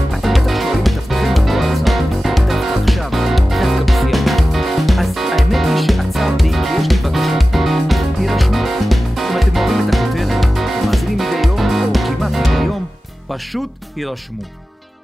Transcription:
0.00 muted clean electric guitar stroke
0.09 F#1, muted clean electric guitar stroke, open hi-hat
0.23 G1 C#4 F#4 A#4 F5, closed hi-hat
0.35 G#1, muted clean electric guitar stroke, kick, closed hi-hat
0.48 C4 F#4 A#4 D#5, closed hi-hat
0.60 C4 F#4 A#4 F5, open hi-hat
0.73 G#1, muted clean electric guitar stroke, closed hi-hat
0.85 muted clean electric guitar stroke, kick, snare
0.99 muted clean electric guitar stroke, closed hi-hat
1.10 C2 C4 F#4 A#4 D#5, open hi-hat
1.24 C4 F#4 A#4 F5, closed hi-hat
1.35 G#1, muted clean electric guitar stroke, kick, closed hi-hat
1.47 C4 F#4 A#4 F5, closed hi-hat
1.59 D#2 C4 F#4 A#4 D#5, open hi-hat
1.74 muted clean electric guitar stroke, closed hi-hat
1.85 C4 F#4 A#4 F5, kick, snare
1.99 D#2, muted clean electric guitar stroke, closed hi-hat
2.11 F#1, muted clean electric guitar stroke, open hi-hat
2.24 G1 C4 F#4 A#4 F5, closed hi-hat
2.37 G#1, muted clean electric guitar stroke, kick, closed hi-hat
2.50 C4 F#4 A#4 D#5, closed hi-hat
2.62 C4 F#4 A#4 F5, open hi-hat
2.76 G#1, muted clean electric guitar stroke, closed hi-hat
2.88 muted clean electric guitar stroke, kick, snare
3.00 muted clean electric guitar stroke, closed hi-hat
3.12 A#1 C4 F#4 A#4 D#5, open hi-hat
3.26 C4 F#4 A#4 F5, closed hi-hat
3.38 F#1, muted clean electric guitar stroke, kick, closed hi-hat
3.50 C4 F#4 A#4 F5, closed hi-hat
3.63 C2 C4 F#4 A#4 D#5, open hi-hat
3.77 muted clean electric guitar stroke, closed hi-hat
3.88 C4 F#4 A#4 F5, kick, snare
4.02 C2, muted clean electric guitar stroke
4.13 C#2, muted clean electric guitar stroke, snare
4.26 D2 C4 F#4 A#4 F5, snare
4.38 D#2, muted clean electric guitar stroke, kick, closed hi-hat
4.51 C#4 F#4 A#4 D#5, closed hi-hat
4.62 C#4 F#4 A#4, open hi-hat
4.67 F5
4.77 D#3, muted clean electric guitar stroke, snare, closed hi-hat
4.89 F#2, muted clean electric guitar stroke, kick, snare
5.03 muted clean electric guitar stroke, closed hi-hat
5.14 C#4 F#4 A#4 D#5, open hi-hat
5.26 C#4 F#4 A#4 F5, closed hi-hat
5.38 muted clean electric guitar stroke, kick, closed hi-hat
5.50 D#2 A#4 F5, closed hi-hat
5.55 C#4 F#4
5.64 D#3 C#4 F#4 A#4 D#5, open hi-hat
5.77 muted clean electric guitar stroke, closed hi-hat
5.89 F#2, kick, snare
6.01 muted clean electric guitar stroke, closed hi-hat
6.14 D2 C#4 F#4 A#4 D#5, open hi-hat
6.28 muted clean electric guitar stroke, closed hi-hat
6.39 D#2, muted clean electric guitar stroke, kick, closed hi-hat
6.52 C#4 F#4 A#4 D#5, closed hi-hat
6.64 C#4 F#4 A#4 F5, open hi-hat
6.77 D#3, muted clean electric guitar stroke, snare, closed hi-hat
6.90 muted clean electric guitar stroke, kick, snare
7.04 D#2, muted clean electric guitar stroke, closed hi-hat
7.14 D#3 C#4 F#4 A#4 D#5, open hi-hat
7.28 C#4 F#4 A#4 F5, closed hi-hat
7.40 muted clean electric guitar stroke, kick, closed hi-hat
7.53 D#2 C#4 F#4 A#4 F5, closed hi-hat
7.65 D#3 C#4 F#4 A#4 D#5, open hi-hat
7.79 muted clean electric guitar stroke, closed hi-hat
7.89 D#2 C#4 F#4 A#4 F5, kick, snare
8.03 muted clean electric guitar stroke, closed hi-hat
8.14 G1, muted clean electric guitar stroke, open hi-hat
8.28 C#4 F#4 A#4 F5, closed hi-hat
8.40 G#1, muted clean electric guitar stroke, kick, closed hi-hat
8.53 C4 F#4 A#4 D#5, closed hi-hat
8.65 C4 F#4 A#4 F5, open hi-hat
8.79 G#2, muted clean electric guitar stroke, snare, closed hi-hat
8.91 A#1, muted clean electric guitar stroke, kick, snare
9.05 muted clean electric guitar stroke, closed hi-hat
9.16 C4 F#4 A#4 D#5, open hi-hat
9.30 C4 F#4 A#4 F5, closed hi-hat
9.42 muted clean electric guitar stroke, kick, closed hi-hat
9.54 G#1 C4 F#4 A#4 F5, closed hi-hat
9.67 G#2 C4 F#4 A#4 D#5, open hi-hat
9.80 muted clean electric guitar stroke, closed hi-hat
9.92 A#1 C4 F#4 A#4 F5, kick, snare
10.05 muted clean electric guitar stroke, closed hi-hat
10.17 G1, muted clean electric guitar stroke, open hi-hat
10.30 C4 F#4 A#4 F5, closed hi-hat
10.42 G#1, muted clean electric guitar stroke, kick, closed hi-hat
10.55 C4 F#4 A#4 D#5, closed hi-hat
10.67 C4 F#4 A#4 F5, open hi-hat
10.81 G#2, muted clean electric guitar stroke, snare, closed hi-hat
10.93 A#1, muted clean electric guitar stroke, kick, snare
11.06 muted clean electric guitar stroke, closed hi-hat
11.18 C4 F#4 A#4 D#5, open hi-hat
11.32 C4 F#4 A#4 F5, closed hi-hat
11.44 muted clean electric guitar stroke, kick, closed hi-hat
11.56 G#1 C4 F#4 A#4 F5, closed hi-hat
11.69 G#2 C4 F#4 A#4 D#5, open hi-hat
11.82 muted clean electric guitar stroke, closed hi-hat
11.94 A#1 C4 F#4 A#4 F5, kick, snare
12.07 muted clean electric guitar stroke, closed hi-hat
12.20 D2, muted clean electric guitar stroke, open hi-hat
12.34 C4 F#4 A#4 F5, closed hi-hat
12.45 D#2 C#4 F#4 A#4 D#5, kick, ride bell

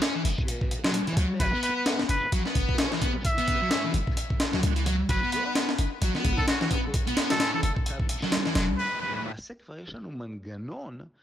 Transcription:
0.02 C#4, snare, closed hi-hat
0.15 E3
0.25 F#1, closed hi-hat
0.38 kick
0.48 closed hi-hat
0.61 kick
0.71 closed hi-hat
0.84 F#3, snare
0.94 closed hi-hat
1.07 E3, closed hi-hat
1.17 C#2 F#3, closed hi-hat
1.40 F#1 F#3 B4, kick, closed hi-hat
1.53 B3
1.63 B4, closed hi-hat
1.77 B4
1.86 snare, closed hi-hat
1.99 snare
2.09 F#1 B4, closed hi-hat
2.32 A1 F#3, closed hi-hat
2.46 B3, snare
2.55 F#1, kick, closed hi-hat
2.69 kick
2.78 C#4, snare, closed hi-hat
2.92 E3, snare
3.02 B3, kick, closed hi-hat
3.25 E5, kick, closed hi-hat
3.38 B3, closed hi-hat
3.48 kick, closed hi-hat
3.61 F#3
3.71 C#4, snare, closed hi-hat
3.84 E3
3.94 F#1, closed hi-hat
4.07 kick
4.17 closed hi-hat
4.30 kick
4.40 snare, closed hi-hat
4.53 C#2 F#3, snare
4.63 C#2, closed hi-hat
4.76 E3, closed hi-hat
4.86 F#3, closed hi-hat
5.09 F#1 F#3 B4, kick, closed hi-hat
5.23 B3
5.32 B4, closed hi-hat
5.46 B4
5.55 snare, closed hi-hat
5.69 snare
5.78 F#1, closed hi-hat
6.02 A1 F#3, closed hi-hat
6.15 B3, snare
6.25 F#1, kick, closed hi-hat
6.38 A4, kick
6.48 C#4 F#4, snare, closed hi-hat
6.61 E3 F#4, snare
6.71 B3, kick, closed hi-hat
6.94 kick, closed hi-hat
7.07 B3, closed hi-hat
7.17 snare, closed hi-hat
7.30 F#3 A4, snare, closed hi-hat
7.40 C#4, snare, closed hi-hat
7.54 E3 A4
7.63 F#1 A4, closed hi-hat
7.76 kick
7.86 closed hi-hat
8.00 kick
8.09 closed hi-hat
8.22 F#3, snare
8.32 snare, closed hi-hat
8.46 E3, snare
8.55 E1 F#3, snare, closed hi-hat
8.69 C#2
8.78 A3 C#4 E4 F#4 B4 C#5, downlifter
9.01 B4
9.15 B4

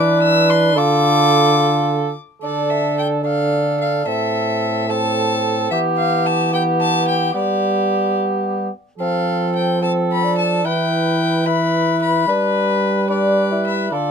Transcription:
Already playing: E3 D4 B4 D6
0.22 E6
0.50 C6
0.75 D3 F4 A4 D6
2.41 D3 D4 A4 D5
2.70 E5
2.99 G5
3.23 D4 A4 F5
3.81 F5
4.05 A2 C4 A4 E5
4.89 C4 A4 A5
5.71 E3 B3 G4 E5
5.97 F5
6.26 A5
6.53 B3 G4 G5
6.81 A5
7.08 G5
7.34 G3 B3 G4 D5
8.98 F3 C4 A4 F5
9.56 G5
9.81 C4 A4 A5
10.12 B5
10.24 D4
10.38 A5
10.64 E3 E4 B4 G5
11.46 E4 B4 B5
12.02 B5
12.27 G3 D4 B4
13.10 D4 B4 D5
13.52 E4
13.67 E5
13.92 D3 F4 A4 D5

